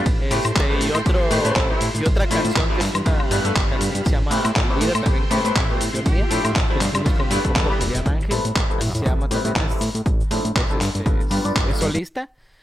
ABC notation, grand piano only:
X:1
M:4/4
L:1/16
Q:"Swing 16ths" 1/4=120
K:Am
V:1 name="Grand piano"
z2 [A,B,CEG] z2 [A,B,CEG] z2 [A,B,CEG] z [A,B,CEG] [A,B,CEB] [A,B,EA] [A,B,CEG] z2 | z2 [F,A,CDE] z2 [F,A,CDE] z2 [G,A,B,DF] z [G,A,B,DE] [G,A,B,DA] [G,A,B,DG] [G,A,B,DF] z2 | z2 [A,B,CEG] z2 [A,B,CEG] z2 [A,B,CEG] z [A,B,CEG] [A,B,CEB] [A,A] [A,B,CEG] z2 | z2 [F,A,CDE] z2 [F,A,CDE] z2 [G,A,B,DF] z [G,A,B,DE] [G,A,B,DA] [E,G,B,DA] [E,G,B,DG] z2 |
z2 [G,B,CEA] z2 [G,B,CEA] z2 [G,B,CEA] z [G,B,CEG] [G,B,CEc] [G,B,CEB] [G,B,CEA] z2 | z2 [F,CDEA] z2 [F,CDEA] z2 [G,B,DFA] z [G,B,DFG] [G,B,DFd] [G,F] [G,B,DFA] z2 |]